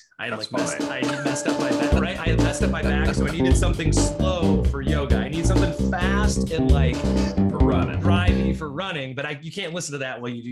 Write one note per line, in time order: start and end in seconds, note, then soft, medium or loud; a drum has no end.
0.57 snare medium
0.79 snare medium
1.02 snare medium
1.26 snare medium
1.48 snare medium
1.59 snare medium
1.71 snare medium
1.81 snare medium
1.92 2.02 C2 medium
1.92 kick loud
1.92 closed hi-hat medium
2.15 muted fingered electric bass stroke soft
2.15 closed hi-hat medium
2.26 2.45 A#1 medium
2.38 snare medium
2.38 closed hi-hat medium
2.60 2.70 C2 medium
2.60 snare soft
2.60 closed hi-hat medium
2.83 3.12 C2 medium
2.83 closed hi-hat medium
3.05 kick medium
3.05 closed hi-hat medium
3.17 3.27 C2 medium
3.27 muted fingered electric bass stroke soft
3.27 closed hi-hat medium
3.40 3.49 C3 medium
3.51 3.70 G1 medium
3.51 kick loud
3.51 closed hi-hat medium
3.73 muted fingered electric bass stroke soft
3.73 closed hi-hat medium
3.85 4.05 G1 medium
3.96 snare medium
3.96 closed hi-hat medium
4.19 4.29 D2 medium
4.19 closed hi-hat soft
4.42 4.52 G2 medium
4.42 snare soft
4.42 closed hi-hat medium
4.53 4.63 B1 medium
4.65 kick medium
4.65 closed hi-hat medium
4.76 muted fingered electric bass stroke soft
4.87 4.97 D2 medium
4.87 closed hi-hat medium
5.10 5.20 C2 medium
5.10 kick medium
5.10 closed hi-hat medium
5.33 muted fingered electric bass stroke soft
5.33 snare soft
5.33 closed hi-hat soft
5.44 5.64 A#1 medium
5.55 snare medium
5.55 closed hi-hat medium
5.79 5.88 C2 medium
5.79 closed hi-hat medium
6.01 6.30 C2 medium
6.01 closed hi-hat medium
6.23 kick medium
6.23 closed hi-hat medium
6.36 6.45 C2 medium
6.47 muted fingered electric bass stroke soft
6.47 closed hi-hat medium
6.58 6.68 C3 medium
6.69 6.89 D#2 medium
6.69 kick loud
6.69 closed hi-hat medium
6.92 muted fingered electric bass stroke soft
6.92 snare medium
7.04 7.23 C2 medium
7.04 snare soft
7.16 snare medium
7.26 high tom medium
7.37 7.47 G2 medium
7.37 high tom medium
7.50 mid tom medium
7.60 7.70 C3 medium
7.60 kick medium
7.60 mid tom medium
7.72 7.81 F2 medium
7.72 mid tom medium
7.82 mid tom medium
7.94 muted fingered electric bass stroke soft
7.94 floor tom medium
8.05 8.15 G2 medium
8.05 floor tom medium
8.16 muted fingered electric bass stroke soft
8.16 floor tom medium
8.28 8.49 C2 medium
8.28 kick loud
8.28 crash medium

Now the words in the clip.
I That's like messed. I did messed up my back, right? I messed up my back. So I needed something slow for yoga. I need something fast and like for running drivey for running, but I, you can't listen to that while you do